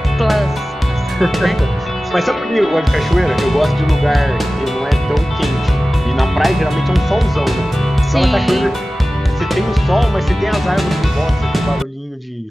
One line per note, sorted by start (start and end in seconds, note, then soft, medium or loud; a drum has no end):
0.03 0.49 C#2 loud
0.03 0.29 A3 medium
0.03 0.31 D4 medium
0.03 0.30 F#4 medium
0.03 0.54 A4 medium
0.03 kick medium
0.03 closed hi-hat medium
0.30 0.56 F#3 medium
0.30 0.56 A3 medium
0.30 0.55 D4 medium
0.30 0.54 F#4 medium
0.30 snare loud
0.30 closed hi-hat loud
0.56 0.80 A3 soft
0.56 0.80 D4 medium
0.56 0.81 F#4 medium
0.56 0.82 G4 medium
0.56 0.81 B4 medium
0.56 closed hi-hat medium
0.80 1.26 B1 loud
0.80 1.07 B2 medium
0.80 1.07 F#3 medium
0.80 1.07 A3 medium
0.80 1.07 D4 medium
0.80 1.06 F#4 medium
0.80 1.18 B4 loud
0.80 kick loud
0.80 closed hi-hat medium
1.07 1.33 A3 medium
1.07 1.33 D4 medium
1.07 1.33 F#4 medium
1.07 closed hi-hat medium
1.21 1.34 F#4 medium
1.21 1.33 A4 medium
1.33 1.55 A1 medium
1.33 1.59 F#3 medium
1.33 1.59 A3 medium
1.33 1.59 D4 medium
1.33 1.57 F#4 medium
1.33 1.59 A4 medium
1.33 snare loud
1.33 closed hi-hat medium
1.58 1.81 B1 medium
1.58 1.83 A3 soft
1.58 1.84 D4 medium
1.58 1.84 F#4 medium
1.58 1.85 G4 medium
1.58 1.85 B4 medium
1.58 kick medium
1.58 closed hi-hat medium
1.84 2.10 B2 medium
1.84 2.10 F#3 medium
1.84 2.10 A3 loud
1.84 2.09 D4 medium
1.84 2.08 F#4 loud
1.84 2.11 B4 medium
2.09 2.35 A3 medium
2.09 2.35 D4 medium
2.09 2.35 F#4 medium
2.09 2.36 A4 medium
2.35 2.61 F#3 medium
2.35 2.61 A3 medium
2.35 2.60 D4 medium
2.35 2.59 F#4 medium
2.61 2.86 A3 medium
2.61 2.88 C#4 medium
2.61 2.87 D4 medium
2.61 2.88 E4 medium
2.61 2.86 F#4 medium
2.87 3.09 D2 loud
2.87 3.13 D3 medium
2.87 3.13 F#3 loud
2.87 3.13 A3 medium
2.87 3.12 F#4 medium
2.87 3.11 B4 medium
2.87 kick loud
2.87 crash loud
3.12 3.34 D2 loud
3.12 3.36 A3 medium
3.12 3.37 F#4 medium
3.12 3.37 B4 medium
3.12 kick medium
3.12 closed hi-hat medium
3.27 3.39 F#4 medium
3.27 3.38 A4 medium
3.37 3.60 A1 medium
3.37 3.63 D3 medium
3.37 3.63 F#3 medium
3.37 3.63 A3 medium
3.37 3.62 F#4 medium
3.37 3.64 A4 medium
3.37 3.62 B4 medium
3.37 snare loud
3.37 closed hi-hat medium
3.63 4.07 C#2 medium
3.63 3.87 A3 soft
3.63 3.88 F#4 soft
3.63 3.90 G4 medium
3.63 3.88 B4 medium
3.63 closed hi-hat medium
3.88 4.14 F#3 medium
3.88 4.14 A3 medium
3.88 4.14 F#4 medium
3.88 4.13 B4 medium
3.88 kick loud
3.88 closed hi-hat loud
4.14 4.58 B1 medium
4.14 4.40 A3 medium
4.14 4.41 F#4 medium
4.14 4.63 A4 medium
4.14 4.40 B4 medium
4.14 kick medium
4.14 closed hi-hat medium
4.40 4.66 D3 medium
4.40 4.67 F#3 medium
4.40 4.66 A3 medium
4.40 4.66 F#4 medium
4.40 4.65 B4 loud
4.40 snare loud
4.40 closed hi-hat loud
4.66 4.90 A3 soft
4.66 4.90 F#4 medium
4.66 4.92 G4 medium
4.66 4.90 B4 medium
4.66 closed hi-hat medium
4.90 5.35 D2 loud
4.90 5.16 D3 medium
4.90 5.16 F#3 loud
4.90 5.15 A3 medium
4.90 5.15 F#4 medium
4.90 5.13 B4 medium
4.90 kick loud
4.90 closed hi-hat loud
5.15 5.41 A3 soft
5.15 5.42 F#4 medium
5.15 5.41 B4 medium
5.15 kick loud
5.15 closed hi-hat medium
5.31 5.43 F#4 medium
5.31 5.42 A4 medium
5.41 5.65 B1 medium
5.41 5.68 D3 medium
5.41 5.68 F#3 medium
5.41 5.67 A3 medium
5.41 5.66 F#4 medium
5.41 5.68 A4 medium
5.41 5.65 B4 medium
5.41 snare loud
5.41 closed hi-hat medium
5.66 5.90 C#2 medium
5.66 5.91 A3 soft
5.66 5.92 F#4 medium
5.66 5.94 G4 medium
5.66 5.92 B4 medium
5.66 kick medium
5.66 closed hi-hat medium
5.92 6.20 D2 loud
5.92 6.18 F#3 medium
5.92 6.18 A3 medium
5.92 6.18 F#4 medium
5.92 6.17 B4 medium
5.92 kick medium
5.92 closed hi-hat loud
6.18 6.41 F#2 loud
6.18 6.44 A3 medium
6.18 6.43 F#4 medium
6.18 6.45 A4 medium
6.18 6.44 B4 medium
6.18 kick medium
6.18 closed hi-hat medium
6.44 6.66 B1 medium
6.44 6.70 D3 medium
6.44 6.70 F#3 medium
6.44 6.70 A3 medium
6.44 6.71 D4 medium
6.44 6.69 F#4 medium
6.44 6.68 B4 loud
6.44 snare loud
6.44 closed hi-hat loud
6.70 6.92 C#2 medium
6.70 6.95 A3 soft
6.70 6.97 C#4 medium
6.70 6.96 E4 medium
6.70 6.95 F#4 medium
6.70 6.95 B4 medium
6.70 closed hi-hat medium
6.95 7.18 D2 loud
6.95 7.21 D3 medium
6.95 7.21 F#3 loud
6.95 7.21 A3 medium
6.95 7.21 F#4 medium
6.95 7.20 B4 loud
6.95 kick loud
6.95 closed hi-hat medium
7.21 7.43 D2 loud
7.21 7.46 A3 medium
7.21 7.46 F#4 medium
7.21 7.47 B4 medium
7.21 kick medium
7.21 closed hi-hat medium
7.35 7.47 F#4 medium
7.35 7.46 A4 medium
7.47 7.69 A1 medium
7.47 7.72 D3 medium
7.47 7.73 F#3 medium
7.47 7.72 A3 medium
7.47 7.72 F#4 medium
7.47 7.73 A4 medium
7.47 7.71 B4 loud
7.47 snare loud
7.47 closed hi-hat medium
7.72 8.24 C#2 medium
7.72 7.97 A3 medium
7.72 7.98 F#4 medium
7.72 7.99 G4 medium
7.72 7.98 B4 medium
7.72 closed hi-hat medium
7.98 8.23 F#3 medium
7.98 8.24 A3 medium
7.98 8.23 F#4 medium
7.98 8.22 B4 medium
7.98 kick medium
7.98 closed hi-hat loud
8.23 8.67 B1 medium
8.23 8.49 A3 medium
8.23 8.49 F#4 medium
8.23 8.72 A4 medium
8.23 8.49 B4 medium
8.23 kick medium
8.23 closed hi-hat medium
8.48 8.75 D3 medium
8.48 8.75 F#3 medium
8.48 8.75 A3 medium
8.48 8.74 F#4 medium
8.48 8.73 B4 medium
8.48 snare loud
8.48 closed hi-hat loud
8.74 9.00 A3 soft
8.74 9.00 F#4 medium
8.74 9.01 G4 medium
8.74 9.00 B4 medium
8.74 closed hi-hat medium
8.99 9.43 D2 loud
8.99 9.25 D3 medium
8.99 9.26 G3 medium
8.99 9.26 D4 medium
8.99 9.25 G4 medium
8.99 9.24 B4 loud
8.99 kick loud
8.99 closed hi-hat medium
9.25 9.50 D4 medium
9.25 9.50 G4 medium
9.25 9.51 B4 medium
9.25 kick loud
9.25 closed hi-hat medium
9.40 9.52 F#4 medium
9.40 9.52 A4 medium
9.50 9.73 B1 medium
9.50 9.76 D3 medium
9.50 9.76 G3 medium
9.50 9.77 D4 medium
9.50 9.76 G4 medium
9.50 9.75 B4 medium
9.50 snare loud
9.50 closed hi-hat medium
9.76 9.98 C#2 medium
9.76 10.01 D4 soft
9.76 10.03 E4 medium
9.76 10.01 G4 soft
9.76 10.02 B4 medium
9.76 kick loud
9.76 closed hi-hat medium
10.01 10.24 D2 loud
10.01 10.27 G3 medium
10.01 10.27 D4 medium
10.01 10.26 G4 medium
10.01 10.28 A4 medium
10.01 10.25 B4 medium
10.01 kick medium
10.01 closed hi-hat loud
10.26 10.49 G2 medium
10.26 10.51 D4 medium
10.26 10.54 E4 medium
10.26 10.51 G4 medium
10.26 10.51 B4 medium
10.26 kick medium
10.26 closed hi-hat medium
10.51 10.74 D2 medium
10.51 10.78 D3 medium
10.51 10.77 G3 medium
10.51 10.77 D4 medium
10.51 10.79 F#4 medium
10.51 10.77 G4 medium
10.51 10.76 B4 medium
10.51 snare medium
10.77 11.00 D2 medium
10.77 11.02 D4 soft
10.77 11.03 E4 medium
10.77 11.02 G4 medium
10.77 11.02 B4 medium
10.77 snare loud
10.91 snare medium
11.02 11.25 D2 loud
11.02 11.29 D3 medium
11.02 11.28 F#3 medium
11.02 11.29 A3 medium
11.02 11.27 F#4 medium
11.02 11.27 B4 loud
11.02 kick loud
11.02 crash medium
11.28 11.51 D2 medium
11.28 11.52 A3 soft
11.28 11.53 F#4 medium
11.28 11.53 B4 medium
11.28 kick loud
11.28 closed hi-hat medium
11.42 11.55 F#4 medium
11.42 11.54 A4 medium
11.53 11.76 A1 medium
11.53 11.79 D3 medium
11.53 11.80 F#3 medium
11.53 11.79 A3 medium
11.53 11.79 F#4 medium
11.53 11.80 A4 medium
11.53 11.78 B4 medium
11.53 snare loud
11.53 closed hi-hat medium
11.79 11.82 B4 medium